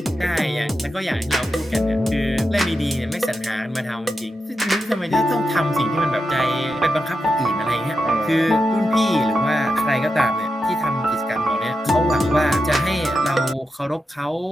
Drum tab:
HH |x--x--xx---xxxo-|x--x--x-x--x-x-x|x--x--xx---xxx--|----------------|
CP |------------x---|--------x-------|-----------xx---|----------------|
SD |--------------r-|--------------r-|------r-------r-|----------------|

HH |----------------|----------------|----------------|x--x--x-x--x-x-x|
CP |----------------|----------------|----------------|--------x-------|
SD |----------------|----------------|----------------|--------------r-|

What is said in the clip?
ใช่อย่างแล้วก็อย่างที่เราพูดกันเนี่ยคือเรื่องดีๆเนี่ยไม่สรรหากันมาทำจริงๆซึ่งไม่รู้ทำไมจะต้องทำสิ่งที่มันแบบใจไปบังคับคนอื่นอะไรเงี้ยเออคือรุ่นพี่หรือว่าใครก็ตามเนี่ยที่ทำกิจกรรมเหล่าเนี้ยเขาหวังว่าจะให้เราเคารพเขา